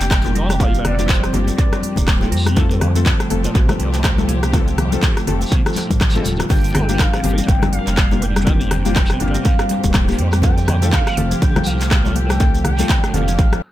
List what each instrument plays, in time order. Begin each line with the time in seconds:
Already playing: string section G3 D4 G4, synth stab A#3 D4 F4 G4, analog synth lead G5
0.00 analog synth bass F1, marimba A#3, clap, closed hi-hat, shaker
0.11 marimba G3, kick, cross-stick, clap, closed hi-hat, shaker
0.24 synth stab A#3 D4 F4 G4, muted conga, high conga, shaker
0.35 marimba G3, open hi-hat, high conga
0.49 marimba C4, cross-stick, closed hi-hat, high conga, shaker
0.60 marimba G3, synth stab A#3 D4 F4 G4, string section C4, analog synth lead F5, kick, closed hi-hat, muted conga, low conga, shaker
0.74 closed hi-hat, shaker
0.84 marimba G3, analog synth lead D5, cross-stick, open hi-hat, low conga
0.99 marimba F3, synth stab A#3 D4 F4 G4, closed hi-hat, muted conga, high conga, shaker
1.09 analog synth lead C5, kick, clap, closed hi-hat, shaker
1.23 marimba C4, cross-stick, closed hi-hat, shaker
1.33 analog synth bass G1, marimba G3, synth stab A#3 D4 F4 G4, analog synth lead D5, open hi-hat, low conga
1.48 closed hi-hat, muted conga, shaker
1.58 marimba G3, kick, closed hi-hat, high conga, shaker
1.72 marimba G3, synth stab A#3 D4 F4 G4, cross-stick, closed hi-hat, shaker
1.83 open hi-hat, muted conga, high conga
1.96 analog synth bass D1, marimba A#3, kick, closed hi-hat, high conga, shaker
2.07 marimba G3, kick, cross-stick, clap, closed hi-hat, shaker
2.21 synth stab A#3 D4 F4 G4, muted conga, shaker
2.32 analog synth bass F2, marimba G3, open hi-hat
2.46 marimba C4, cross-stick, closed hi-hat, high conga, shaker
2.56 marimba F3, string section F3 G4, synth stab A3 C4 F4 A4, kick, closed hi-hat, muted conga, low conga, shaker
2.71 closed hi-hat, shaker
2.81 marimba F3, cross-stick, open hi-hat, low conga
2.95 marimba D3, synth stab A3 C4 F4 A4, closed hi-hat, muted conga, high conga, shaker
3.06 kick, clap, closed hi-hat, shaker
3.20 marimba A3, cross-stick, closed hi-hat, shaker
3.30 analog synth bass F1, marimba F3, synth stab A3 C4 F4 A4, open hi-hat, low conga
3.44 closed hi-hat, muted conga, shaker
3.55 analog synth bass A1, marimba F3, kick, closed hi-hat, shaker
3.69 marimba F3, synth stab A3 C4 F4 A4, cross-stick, closed hi-hat, high conga, low conga, shaker
3.79 analog synth bass C2, open hi-hat, muted conga
3.94 marimba A3, clap, closed hi-hat, shaker
4.04 marimba F3, kick, cross-stick, clap, closed hi-hat, shaker
4.18 synth stab A3 C4 F4 A4, muted conga, high conga, shaker
4.29 marimba F3, open hi-hat, high conga
4.43 marimba A3, cross-stick, closed hi-hat, high conga, shaker
4.53 marimba F3, synth stab A3 C4 F4 A4, kick, closed hi-hat, muted conga, low conga, shaker
4.68 closed hi-hat, shaker
4.78 marimba F3, cross-stick, open hi-hat, low conga
4.92 marimba D3, synth stab A3 C4 F4 A4, closed hi-hat, muted conga, high conga, shaker
5.03 kick, clap, closed hi-hat, shaker
5.17 marimba A3, cross-stick, closed hi-hat, shaker
5.27 analog synth bass F1, marimba F3, synth stab A3 C4 F4 A4, open hi-hat, low conga
5.41 closed hi-hat, muted conga, shaker
5.52 marimba F3, kick, closed hi-hat, high conga, shaker
5.66 marimba F3, synth stab A3 C4 F4 A4, cross-stick, closed hi-hat, shaker
5.76 clap, open hi-hat, muted conga, high conga
5.90 analog synth bass A1, marimba D3, kick, closed hi-hat, high conga, shaker
6.01 marimba F3, kick, cross-stick, clap, closed hi-hat, shaker
6.14 synth stab A3 C4 F4 A4, closed hi-hat, muted conga, shaker
6.25 analog synth bass D1, marimba F4, open hi-hat, high conga
6.39 marimba D3, cross-stick, closed hi-hat, high conga, shaker
6.50 analog synth bass G1, string section G3 D4 G4, marimba G3, synth stab A#3 D4 F4 G4, analog synth lead G5, kick, closed hi-hat, muted conga, low conga, shaker
6.64 closed hi-hat, shaker
6.74 marimba G3, cross-stick, open hi-hat, low conga
6.89 marimba F3, synth stab A#3 D4 F4 G4, closed hi-hat, muted conga, high conga, shaker
6.99 analog synth lead F5, kick, clap, closed hi-hat, shaker
7.13 marimba C4, cross-stick, closed hi-hat, shaker
7.24 analog synth bass G1, marimba G3, synth stab A#3 D4 F4 G4, open hi-hat, low conga
7.38 marimba G3, closed hi-hat, muted conga, shaker
7.48 analog synth bass G1, marimba G3, analog synth lead G5, kick, closed hi-hat, shaker
7.62 marimba G3, synth stab A#3 D4 F4 G4, cross-stick, closed hi-hat, high conga, low conga, shaker
7.73 analog synth lead F5, open hi-hat, muted conga
7.87 analog synth bass F1, marimba A#3, clap, closed hi-hat, shaker
7.97 marimba G3, kick, cross-stick, clap, closed hi-hat, shaker
8.11 synth stab A#3 D4 F4 G4, muted conga, high conga, shaker
8.22 analog synth lead G5, open hi-hat, high conga
8.36 marimba C4, cross-stick, closed hi-hat, high conga, shaker
8.46 marimba G3, synth stab A#3 D4 F4 G4, string section C4, kick, closed hi-hat, muted conga, low conga, shaker
8.61 closed hi-hat, shaker
8.71 marimba G3, analog synth lead G5, cross-stick, open hi-hat, low conga
8.85 marimba F3, synth stab A#3 D4 F4 G4, closed hi-hat, muted conga, high conga, shaker
8.96 kick, clap, closed hi-hat, shaker
9.10 marimba C4, cross-stick, closed hi-hat, shaker
9.20 analog synth bass G1, marimba G3, synth stab A#3 D4 F4 G4, analog synth lead F5, open hi-hat, low conga
9.34 marimba G3, closed hi-hat, muted conga, shaker
9.45 kick, closed hi-hat, high conga, shaker
9.59 marimba G3, synth stab A#3 D4 F4 G4, cross-stick, closed hi-hat, shaker
9.69 open hi-hat, muted conga, high conga
9.84 analog synth bass D1, marimba A#3, kick, closed hi-hat, high conga, shaker
9.94 marimba G3, kick, cross-stick, clap, closed hi-hat, shaker
10.08 synth stab A#3 D4 F4 G4, muted conga, shaker
10.19 analog synth bass F2, open hi-hat
10.33 marimba C4, cross-stick, closed hi-hat, high conga, shaker
10.42 string section F3, marimba F3, synth stab A3 C4 F4 A4, analog synth lead G5, kick, closed hi-hat, muted conga, low conga, shaker
10.58 closed hi-hat, shaker
10.68 marimba F3, cross-stick, open hi-hat, low conga
10.82 marimba D3, synth stab A3 C4 F4 A4, closed hi-hat, muted conga, high conga, shaker
10.93 analog synth lead F5, kick, clap, closed hi-hat, shaker
11.07 marimba A3, cross-stick, closed hi-hat, shaker
11.17 analog synth bass F1, marimba F3, synth stab A3 C4 F4 A4, open hi-hat, low conga
11.31 marimba F3, closed hi-hat, muted conga, shaker
11.41 analog synth bass A1, analog synth lead G5, kick, closed hi-hat, shaker
11.56 marimba F3, synth stab A3 C4 F4 A4, cross-stick, closed hi-hat, high conga, low conga, shaker
11.66 analog synth bass C2, analog synth lead F5, open hi-hat, muted conga
11.81 marimba A3, clap, closed hi-hat, shaker
11.91 marimba F3, kick, cross-stick, clap, closed hi-hat, shaker
12.05 synth stab A3 C4 F4 A4, muted conga, high conga, shaker
12.15 analog synth lead G5, open hi-hat, high conga
12.29 marimba A3, cross-stick, closed hi-hat, high conga, shaker
12.40 marimba F3, synth stab A3 C4 F4 A4, string section D4, kick, closed hi-hat, muted conga, low conga, shaker
12.55 closed hi-hat, shaker
12.64 marimba F3, analog synth lead G5, cross-stick, open hi-hat, low conga
12.79 marimba D3, synth stab A3 C4 F4 A4, closed hi-hat, muted conga, high conga, shaker
12.89 kick, clap, closed hi-hat, shaker
13.03 marimba A3, cross-stick, closed hi-hat, shaker
13.13 analog synth bass F1, marimba F3, synth stab A3 C4 F4 A4, analog synth lead F5, open hi-hat, low conga
13.28 marimba F3, closed hi-hat, muted conga, shaker
13.39 analog synth bass A1, kick, closed hi-hat, high conga, shaker
13.52 marimba F3, synth stab A3 C4 F4 A4, cross-stick, closed hi-hat, shaker